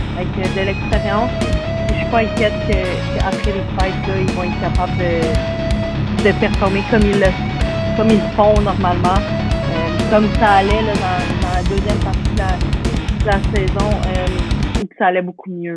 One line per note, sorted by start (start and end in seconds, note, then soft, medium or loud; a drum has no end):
0.09 0.20 C#1 medium
0.09 0.21 C#2 medium
0.09 0.22 G#2 medium
0.20 0.32 C#1 medium
0.20 0.32 C#2 medium
0.20 0.33 G#2 medium
0.32 0.43 C#1 medium
0.32 0.44 C#2 medium
0.32 0.45 G#2 medium
0.44 0.56 C#1 medium
0.44 0.56 C#2 medium
0.44 0.57 G#2 medium
0.44 0.89 G#5 loud
0.44 snare loud
0.44 crash medium
0.56 0.68 C#1 medium
0.56 0.68 C#2 medium
0.56 0.69 G#2 medium
0.69 0.80 C#1 medium
0.69 0.80 C#2 medium
0.69 0.80 G#2 medium
0.80 0.92 C#1 medium
0.80 0.92 C#2 medium
0.80 0.93 G#2 medium
0.92 1.04 C#1 medium
0.92 1.04 C#2 medium
0.92 1.04 G#2 medium
0.92 1.37 E5 medium
0.92 kick medium
0.92 crash medium
1.04 1.16 C#1 medium
1.04 1.16 C#2 medium
1.04 1.16 G#2 medium
1.16 1.28 C#1 medium
1.16 1.27 C#2 medium
1.16 1.28 G#2 medium
1.28 1.39 C#1 medium
1.28 1.39 C#2 medium
1.28 1.40 G#2 medium
1.40 1.52 C#1 medium
1.40 1.52 C#2 medium
1.40 1.51 G#2 medium
1.40 1.64 D#5 medium
1.40 snare loud
1.40 crash medium
1.52 1.63 G#1 medium
1.52 1.64 G#2 medium
1.52 1.64 D#3 loud
1.52 kick loud
1.63 1.75 C#1 medium
1.63 1.76 C#2 medium
1.63 1.76 G#2 medium
1.63 2.09 E5 loud
1.75 1.87 C#1 medium
1.75 1.87 C#2 medium
1.75 1.88 G#2 medium
1.88 2.00 C#1 medium
1.88 1.99 C#2 medium
1.88 1.99 G#2 medium
1.88 kick medium
1.88 crash medium
2.00 2.11 C#1 medium
2.00 2.12 C#2 medium
2.00 2.12 G#2 medium
2.12 2.23 C#1 medium
2.12 2.23 C#2 medium
2.12 2.24 G#2 medium
2.12 2.80 D#5 medium
2.24 2.35 C#1 medium
2.24 2.35 C#2 medium
2.24 2.36 G#2 medium
2.36 2.47 C#1 medium
2.36 2.47 C#2 medium
2.36 2.48 G#2 medium
2.36 snare loud
2.36 crash medium
2.48 2.59 C#1 medium
2.48 2.60 C#2 medium
2.48 2.60 G#2 medium
2.59 2.71 C#1 medium
2.59 2.73 C#2 medium
2.59 2.73 G#2 medium
2.73 2.83 F#1 medium
2.73 2.84 F#2 medium
2.73 2.84 C#3 loud
2.73 kick loud
2.83 2.95 G#1 medium
2.83 2.96 G#2 loud
2.83 2.96 D#3 medium
2.83 3.51 C#5 medium
2.83 crash medium
2.95 3.07 A1 medium
2.95 3.08 A2 medium
2.95 3.08 E3 loud
3.07 3.19 C#1 medium
3.07 3.20 C#2 medium
3.07 3.21 G#2 medium
3.20 3.31 G1 medium
3.20 3.32 G2 loud
3.20 3.32 D3 loud
3.20 kick loud
3.31 muted fingered electric bass stroke soft
3.31 muted distorted electric guitar stroke medium
3.31 snare loud
3.31 crash medium
3.44 3.54 F#1 medium
3.44 3.56 F#2 medium
3.44 3.56 C#3 loud
3.44 kick loud
3.55 3.66 C#1 medium
3.55 3.68 C#2 medium
3.55 3.68 G#2 medium
3.67 3.78 C#1 medium
3.67 3.78 C#2 medium
3.67 3.79 G#2 medium
3.79 3.90 C#1 loud
3.79 3.91 C#2 loud
3.79 3.91 G#2 loud
3.79 4.03 F#5 loud
3.79 kick loud
3.79 crash medium
3.91 4.02 C#1 medium
3.91 4.03 C#2 medium
3.91 4.03 G#2 medium
4.02 4.14 C#1 medium
4.02 4.15 C#2 medium
4.02 4.15 G#2 medium
4.02 4.48 G#5 loud
4.15 4.26 C#1 medium
4.15 4.27 C#2 medium
4.15 4.27 G#2 medium
4.26 4.38 C#1 medium
4.26 4.39 C#2 medium
4.26 4.39 G#2 medium
4.26 snare loud
4.26 crash medium
4.39 4.49 C#1 medium
4.39 4.50 C#2 medium
4.39 4.50 G#2 medium
4.50 4.62 C#1 medium
4.50 4.63 C#2 medium
4.50 4.63 G#2 medium
4.50 5.20 F#5 medium
4.62 4.74 C#1 medium
4.62 4.74 C#2 medium
4.62 4.74 G#2 medium
4.75 4.85 C#1 medium
4.75 4.86 C#2 medium
4.75 4.86 G#2 medium
4.75 kick loud
4.75 crash medium
4.86 4.98 C#1 medium
4.86 4.99 C#2 medium
4.86 4.99 G#2 medium
4.99 5.10 C#1 medium
4.99 5.11 C#2 medium
4.99 5.12 G#2 medium
5.10 5.21 C#1 medium
5.10 5.22 C#2 medium
5.10 5.23 G#2 medium
5.22 5.33 C#1 medium
5.22 5.35 C#2 medium
5.22 5.34 G#2 medium
5.22 5.91 E5 medium
5.22 snare loud
5.22 crash medium
5.35 5.46 G#1 medium
5.35 5.46 G#2 loud
5.35 5.47 D#3 loud
5.35 kick loud
5.46 5.58 C#1 medium
5.46 5.58 C#2 medium
5.46 5.59 G#2 medium
5.58 5.69 C#1 medium
5.58 5.69 C#2 medium
5.58 5.70 G#2 medium
5.71 5.81 C#1 medium
5.71 5.81 C#2 medium
5.71 5.81 G#2 medium
5.71 kick medium
5.71 crash medium
5.82 5.93 C#1 medium
5.82 5.94 C#2 medium
5.82 5.94 G#2 medium
5.94 6.05 C#1 medium
5.94 6.05 C#2 medium
5.94 6.06 G#2 medium
6.06 6.17 C#1 medium
6.06 6.17 C#2 medium
6.06 6.18 G#2 medium
6.18 6.29 C#1 medium
6.18 6.28 C#2 medium
6.18 6.29 G#2 medium
6.18 6.41 F#5 loud
6.18 snare loud
6.18 crash medium
6.30 6.41 C#1 medium
6.30 6.40 C#2 medium
6.30 6.41 G#2 medium
6.41 6.53 C#1 medium
6.41 6.52 C#2 medium
6.41 6.53 G#2 medium
6.41 6.86 G#5 loud
6.53 6.65 F#1 medium
6.53 6.64 F#2 loud
6.53 6.65 C#3 loud
6.53 kick loud
6.65 6.77 G#1 loud
6.65 6.76 G#2 medium
6.65 6.77 D#3 loud
6.65 crash medium
6.77 6.89 A1 medium
6.77 6.88 A2 medium
6.77 6.89 E3 loud
6.89 7.01 C#1 medium
6.89 7.00 C#2 medium
6.89 7.01 G#2 medium
6.89 7.57 F#5 loud
7.01 7.13 G1 medium
7.01 7.12 G2 medium
7.01 7.12 D3 medium
7.01 kick loud
7.12 muted distorted electric guitar stroke medium
7.12 muted fingered electric bass stroke soft
7.12 snare loud
7.12 crash medium
7.23 7.36 F#1 loud
7.23 7.36 F#2 medium
7.23 7.36 C#3 loud
7.23 kick loud
7.37 7.48 C#1 medium
7.37 7.48 C#2 medium
7.37 7.48 G#2 medium
7.49 7.60 C#1 medium
7.49 7.60 C#2 medium
7.49 7.60 G#2 medium
7.61 7.72 C#1 loud
7.61 7.71 C#2 medium
7.61 7.72 G#2 loud
7.61 8.28 E5 medium
7.61 kick loud
7.61 crash medium
7.72 7.84 C#1 medium
7.72 7.82 C#2 medium
7.72 7.83 G#2 medium
7.83 7.96 C#1 medium
7.83 7.95 C#2 medium
7.83 7.95 G#2 medium
7.96 8.08 C#1 medium
7.96 8.07 C#2 medium
7.96 8.07 G#2 medium
8.08 8.20 C#1 medium
8.08 8.20 C#2 medium
8.08 8.20 G#2 medium
8.08 snare loud
8.08 crash medium
8.20 8.31 C#1 medium
8.20 8.31 C#2 medium
8.20 8.31 G#2 medium
8.32 8.43 C#1 medium
8.32 8.43 C#2 medium
8.32 8.43 G#2 medium
8.44 8.55 C#1 medium
8.44 8.55 C#2 medium
8.44 8.55 G#2 medium
8.56 8.67 C#1 medium
8.56 8.67 C#2 medium
8.56 8.67 G#2 medium
8.56 kick loud
8.56 crash medium
8.68 8.79 C#1 medium
8.68 8.79 C#2 medium
8.68 8.80 G#2 medium
8.80 8.91 C#1 medium
8.80 8.91 C#2 medium
8.80 8.91 G#2 medium
8.92 9.03 C#1 medium
8.92 9.04 C#2 medium
8.92 9.04 G#2 medium
9.04 9.15 C#1 medium
9.04 9.16 C#2 medium
9.04 9.15 G#2 medium
9.04 snare loud
9.04 crash medium
9.16 9.27 G#1 loud
9.16 9.27 G#2 loud
9.16 9.28 D#3 loud
9.16 9.27 D#5 medium
9.16 kick loud
9.27 9.38 C#1 medium
9.27 9.38 C#2 medium
9.27 9.39 G#2 medium
9.27 9.40 E5 loud
9.39 9.50 C#1 medium
9.39 9.51 C#2 medium
9.39 9.51 G#2 medium
9.39 9.50 F#5 loud
9.50 9.62 C#1 medium
9.50 9.62 C#2 medium
9.50 9.63 G#2 medium
9.50 9.63 E5 loud
9.50 kick medium
9.50 crash medium
9.63 9.74 C#1 medium
9.63 9.74 C#2 medium
9.63 9.75 G#2 medium
9.63 9.75 C#5 medium
9.74 9.86 C#1 medium
9.74 9.86 C#2 medium
9.74 9.87 G#2 medium
9.74 9.87 B4 loud
9.87 9.97 C#1 medium
9.87 9.99 C#2 medium
9.87 9.99 G#2 medium
9.87 9.98 D#5 loud
9.98 10.10 C#1 medium
9.98 10.10 C#2 medium
9.98 10.10 G#2 medium
9.98 10.10 E5 loud
9.98 snare loud
9.98 crash medium
10.10 10.21 C#1 medium
10.10 10.23 C#2 medium
10.10 10.23 G#2 medium
10.10 10.22 G#4 medium
10.22 10.33 C#1 medium
10.22 10.35 C#2 medium
10.22 10.35 G#2 medium
10.22 10.34 C#5 loud
10.35 10.46 F#1 loud
10.35 10.46 F#2 loud
10.35 10.47 C#3 loud
10.35 10.44 E5 loud
10.35 kick loud
10.45 10.69 G1 loud
10.45 10.70 G2 loud
10.45 10.70 D3 loud
10.45 10.70 G3 loud
10.45 10.57 E5 medium
10.45 crash medium
10.57 10.68 G#5 loud
10.69 10.92 C#1 loud
10.69 10.94 C#2 loud
10.69 10.94 G#2 loud
10.69 10.94 C#3 loud
10.69 10.82 B5 loud
10.69 kick loud
10.82 10.93 A5 loud
10.93 11.16 D1 loud
10.93 11.17 D2 loud
10.93 11.17 A2 loud
10.93 11.18 D3 loud
10.93 11.27 G#5 loud
10.93 snare loud
10.93 crash medium
11.17 11.40 C#1 loud
11.17 11.41 C#2 loud
11.17 11.41 G#2 loud
11.17 11.42 C#3 loud
11.17 snare medium
11.30 floor tom medium
11.42 11.53 C#1 loud
11.42 11.53 C#2 medium
11.42 11.53 G#2 loud
11.42 kick medium
11.42 crash loud
11.42 crash medium
11.54 11.65 C#1 medium
11.54 11.65 C#2 medium
11.54 11.65 G#2 medium
11.54 kick medium
11.66 11.77 C#1 medium
11.66 11.76 C#2 medium
11.66 11.77 G#2 medium
11.66 kick medium
11.78 11.88 C#1 medium
11.78 11.88 C#2 medium
11.78 11.88 G#2 medium
11.78 kick medium
11.89 12.01 C#1 medium
11.89 12.00 C#2 medium
11.89 12.00 G#2 medium
11.89 kick medium
11.89 snare loud
11.89 crash medium
12.01 12.12 C#1 medium
12.01 12.13 C#2 medium
12.01 12.13 G#2 medium
12.01 kick medium
12.14 12.24 C#1 medium
12.14 12.25 C#2 medium
12.14 12.26 G#2 medium
12.14 kick medium
12.25 12.36 C#1 medium
12.25 12.36 C#2 medium
12.25 12.37 G#2 medium
12.25 kick medium
12.37 12.48 C#1 medium
12.37 12.49 C#2 medium
12.37 12.49 G#2 medium
12.37 kick medium
12.37 crash medium
12.49 12.60 C#1 medium
12.49 12.60 C#2 medium
12.49 12.60 G#2 medium
12.49 kick medium
12.61 12.72 C#1 medium
12.61 12.71 C#2 medium
12.61 12.72 G#2 medium
12.61 kick medium
12.73 12.84 C#1 medium
12.73 12.83 C#2 medium
12.73 12.84 G#2 medium
12.73 kick medium
12.85 12.95 C#1 medium
12.85 12.96 C#2 medium
12.85 12.95 G#2 medium
12.85 kick loud
12.85 snare loud
12.85 crash medium
12.96 13.07 G#1 loud
12.96 13.07 G#2 medium
12.96 13.08 D#3 loud
12.96 kick medium
13.08 13.19 C#1 medium
13.08 13.20 C#2 medium
13.08 13.20 G#2 medium
13.08 kick medium
13.20 13.31 C#1 medium
13.20 13.31 C#2 medium
13.20 13.32 G#2 medium
13.20 kick medium
13.32 13.43 C#1 medium
13.32 13.44 C#2 medium
13.32 13.43 G#2 medium
13.32 kick medium
13.32 crash medium
13.44 13.55 C#1 medium
13.44 13.55 C#2 medium
13.44 13.56 G#2 medium
13.44 kick medium
13.56 13.67 C#1 medium
13.56 13.67 C#2 medium
13.56 13.68 G#2 medium
13.56 kick medium
13.68 13.79 C#1 medium
13.68 13.80 C#2 medium
13.68 13.80 G#2 medium
13.68 kick medium
13.80 13.90 C#1 medium
13.80 13.91 C#2 medium
13.80 13.92 G#2 medium
13.80 kick medium
13.80 snare loud
13.80 crash medium
13.91 14.02 C#1 medium
13.91 14.03 C#2 medium
13.91 14.04 G#2 medium
13.91 kick medium
14.03 14.14 C#1 medium
14.03 14.15 C#2 medium
14.03 14.16 G#2 medium
14.03 kick medium
14.15 14.26 F#1 loud
14.15 14.26 F#2 loud
14.15 14.27 C#3 loud
14.15 kick medium
14.27 14.38 G#1 loud
14.27 14.38 G#2 loud
14.27 14.39 D#3 loud
14.27 kick medium
14.27 crash medium
14.39 14.50 A1 loud
14.39 14.50 A2 loud
14.39 14.50 E3 loud
14.39 kick medium
14.51 14.62 C#1 medium
14.51 14.62 C#2 medium
14.51 14.63 G#2 medium
14.51 kick medium
14.63 14.74 G1 loud
14.63 14.74 G2 loud
14.63 14.74 D3 loud
14.63 kick medium
14.75 muted fingered electric bass stroke soft
14.75 muted distorted electric guitar stroke medium
14.75 kick loud
14.75 snare loud
14.75 crash medium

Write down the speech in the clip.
avec de l'expérience. Puis je suis pas inquiète qu'après les fêtes, là, ils vont être capables de, de performer comme ils le comme ils font normalement, comme ça allait là, dans, dans la deuxième partie de la, la saison, où ça allait beaucoup mieux.